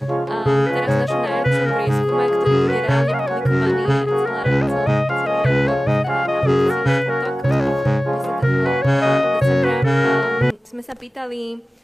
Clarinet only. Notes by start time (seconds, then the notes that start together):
Already playing: C#5
0.45 G#4
0.66 B4
0.87 C#5
1.08 D#5
1.27 C#5
1.44 B4
1.66 A#4
1.81 A#4
1.87 G#4
2.45 G#4
2.68 B4
2.88 C#5
3.08 D#5
3.14 F5
3.19 D#5
3.27 C#5
3.40 B4
3.45 A#4
3.67 F#4
3.85 G#4
4.06 G#4
4.25 A#4
4.44 B4
4.62 D#5
4.68 C#5
4.87 D#5
5.09 F5
5.27 D#5
5.46 B4
5.68 C#5
5.87 D#5
6.04 F#5
6.10 F5
6.28 D#5
6.47 G#4
6.70 A#4
6.88 B4
7.10 A#4
7.44 C#5
7.51 D#5
7.60 C#5
8.43 A#4
8.66 B4
8.82 C#5
9.02 D#5
9.41 C#5
9.64 B4
9.84 A#4
10.42 B4